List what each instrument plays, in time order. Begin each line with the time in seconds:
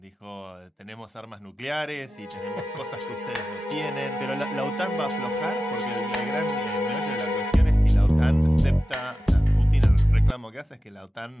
1.96 string section G#3
2.13 string section G#4
2.20 string section B4
2.30 shaker
2.38 string section A#4
3.00 shaker
3.35 finger snap
3.70 string section F#5, shaker
4.40 shaker
5.10 shaker
5.80 shaker
6.14 finger snap
6.49 shaker
7.19 shaker
7.54 fingered electric bass G#1, kick
7.89 shaker
8.09 fingered electric bass D#2
8.59 fingered electric bass F#1, shaker
8.93 finger snap
9.28 fingered electric bass G#1, kick, shaker
9.83 kick
9.98 shaker